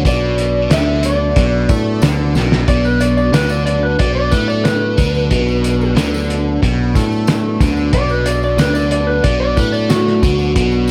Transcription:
Already playing: F#3 B3 D4
0.05 B1 B2 D5, kick, closed hi-hat, tambourine
0.38 closed hi-hat, tambourine
0.70 D2 D3 E5, snare, closed hi-hat, tambourine
1.03 D5, closed hi-hat, tambourine
1.36 B1 B2, kick, closed hi-hat, tambourine
1.69 A2 A3, kick, closed hi-hat, tambourine
2.02 D2 D3, snare, closed hi-hat, tambourine
2.35 B1 B2, snare, tambourine
2.52 snare
2.67 B1 B2 F#3 B3 D4 D5, kick, closed hi-hat
2.84 B4, tambourine
3.00 D5, closed hi-hat, tambourine
3.17 D5, tambourine
3.32 D2 D3 B4, snare, closed hi-hat, tambourine
3.49 D5, tambourine
3.66 D5, closed hi-hat, tambourine
3.83 B4
3.99 B1 B2 D5, kick, closed hi-hat
4.15 D5
4.31 A2 A3 B4, kick, snare, closed hi-hat, tambourine
4.48 D5, tambourine
4.64 B4, snare, closed hi-hat, tambourine
4.98 D2 D3, kick, closed hi-hat, tambourine
5.15 tambourine
5.31 B1 B2, kick, closed hi-hat
5.48 tambourine
5.64 closed hi-hat, tambourine
5.81 tambourine
5.95 D2 D3, snare, closed hi-hat, tambourine
6.14 tambourine
6.30 closed hi-hat, tambourine
6.63 B1 B2, kick, closed hi-hat
6.95 A2 A3, kick, snare, closed hi-hat, tambourine
7.12 tambourine
7.27 snare, closed hi-hat, tambourine
7.60 D2 D3, kick, snare, closed hi-hat, tambourine
7.77 tambourine
7.93 B1 B2 D5, kick, closed hi-hat
8.09 B4, tambourine
8.26 D5, closed hi-hat, tambourine
8.43 D5, tambourine
8.57 D2 D3 B4, snare, closed hi-hat, tambourine
8.74 D5, tambourine
8.91 D5, closed hi-hat, tambourine
9.07 B4
9.23 B1 B2 D5, kick, closed hi-hat
9.40 D5
9.56 A2 A3 B4, kick, closed hi-hat, tambourine
9.72 D5, tambourine
9.89 F#4, snare, closed hi-hat, tambourine
10.07 snare
10.22 D2 D3, kick, closed hi-hat, tambourine
10.39 tambourine
10.56 B1 B2, kick, closed hi-hat
10.72 tambourine

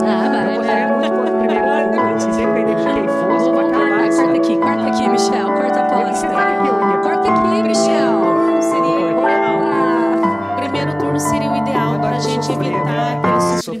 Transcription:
Already playing: A2 F#4 C#5 G#5
0.00 A3
0.23 C#4 G#5
0.46 C#5
0.68 A3 G#5
0.90 C#5
1.11 F#4
1.34 A3
1.56 A3 G#5
1.77 C#5
1.98 A2 B5
2.21 C#5
2.44 E3 G#4
2.66 E3
2.86 C#4 B5
3.07 C#5
3.29 E3 B5
3.53 C#5
3.75 G#4 C#6 G#6
3.82 B6
3.97 E3
4.17 E3 B5
4.39 C#5
4.62 A2 B5
4.84 F#5
5.04 G3 G4
5.28 G3
5.48 D4 B5
5.70 F#5
5.92 G3 B5
6.14 F#5
6.35 G4 D6 G6
6.41 B6
6.59 G3
6.82 G3 B5
7.05 F#5
7.27 A2 C6
7.51 E5
7.75 E3 G4
7.99 E3
8.22 A3 C6
8.48 E5
8.72 E3 C6
8.97 E5
9.23 G4 A5 G6
9.29 C7
9.47 E3
9.72 E3 C6
9.97 E5
10.23 G2 B5
10.49 F5
10.74 D3 A4
11.00 D3
11.25 A3 B5
11.50 F5
11.75 D3 B5
11.99 F5
12.24 A4
12.50 D3
12.73 D3 B5
12.98 F5
13.24 F2 C6
13.50 A4

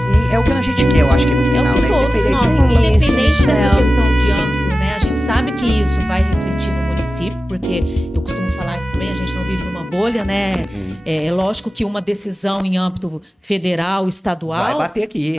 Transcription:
Already playing: B1 B4
0.13 kick, closed hi-hat
0.45 F#2, snare, closed hi-hat
0.78 C2 B3 C#4 D4 F#4 B4, closed hi-hat
0.97 kick
1.10 B1 B3 C#4 D4 F#4 B4, kick, closed hi-hat
1.44 closed hi-hat
1.76 A1, snare, closed hi-hat
2.10 open hi-hat
2.28 closed hi-hat
2.41 B1, closed hi-hat
2.60 kick
2.75 kick, closed hi-hat
2.94 kick
3.02 C#5
3.06 D2 D5, snare, closed hi-hat
3.27 kick
3.39 C2 B3 C#4 D4 F#4 B4, kick, closed hi-hat
3.45 A#4
3.52 B4
3.58 closed hi-hat
3.72 B1 B3 C#4 D4 F#4 A4, kick, closed hi-hat
4.04 closed hi-hat
4.36 C#2, cross-stick, closed hi-hat
4.70 A4, closed hi-hat
4.88 muted upright bass stroke, closed hi-hat
5.02 D2 B3 C#4 D4 F#4 A4, kick, closed hi-hat
5.35 kick, closed hi-hat
5.47 G4
5.63 F4, closed hi-hat
5.68 C#2 F#4, cross-stick
6.00 D2, closed hi-hat
6.19 kick
6.32 C#2 B3 C#4 E4 G#4 D#5, kick, closed hi-hat
6.65 closed hi-hat
6.97 B1, cross-stick, closed hi-hat
7.30 closed hi-hat
7.49 closed hi-hat
7.63 F#1 A#3 C#4 E4 F#4 A#4, closed hi-hat
7.82 kick
7.96 kick, closed hi-hat
8.16 kick
8.28 A#1 C#5, cross-stick, closed hi-hat
8.49 kick
8.61 C2, closed hi-hat
8.72 B4
8.93 B1 B3 C#4 D4 F#4 A4, kick, closed hi-hat
9.26 closed hi-hat
9.59 D2, cross-stick, closed hi-hat
9.91 A4, closed hi-hat
10.10 muted upright bass stroke, closed hi-hat
10.23 B1 B3 C#4 D4 F#4 B4, kick, closed hi-hat
10.57 kick, closed hi-hat
10.75 F#4
10.89 A1, cross-stick, closed hi-hat
11.22 C2 B4, closed hi-hat
11.41 kick
11.54 B1 B3 C#4 D4 F#4 B4, kick, closed hi-hat
11.87 closed hi-hat
12.19 F#1, cross-stick, closed hi-hat
12.52 closed hi-hat
12.71 closed hi-hat
12.83 A1 B3 C#4 D4 F#4 A4, closed hi-hat
13.04 kick
13.18 kick, closed hi-hat
13.38 kick
13.50 B1, cross-stick, closed hi-hat
13.71 kick
13.83 C2, kick, closed hi-hat

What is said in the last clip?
Sim, é o que a gente quer, eu acho que no final, é o que né? Todos nós, isso, independente dessa questão de âmbito, né? A gente sabe que isso vai refletir no município, porque eu costumo falar isso também, a gente não vive numa bolha, né? Uhum. É, é, lógico que uma decisão em âmbito federal, estadual. Vai bater aqui.